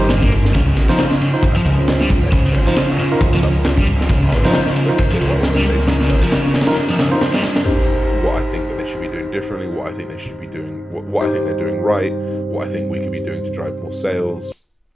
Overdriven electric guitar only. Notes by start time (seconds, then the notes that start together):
0.10 A#2
0.22 A#3
0.54 C#3
0.67 C#3
0.90 F3
0.99 C#3
1.21 C#3
1.56 F3
1.66 C#3
2.01 G3
2.32 C#3
2.45 C#3
2.67 F3
2.77 C#3
2.99 C#3
3.34 F3
3.43 C#3
3.78 G3
4.10 C#3
4.23 C#3
4.45 F3
4.54 C#3
4.77 C#3
5.12 F3
5.21 C#3
5.56 G3
5.88 C#3
6.01 C#3
6.23 F3
6.32 C#3
6.55 C#3
6.90 F3
6.99 C#3
7.34 G3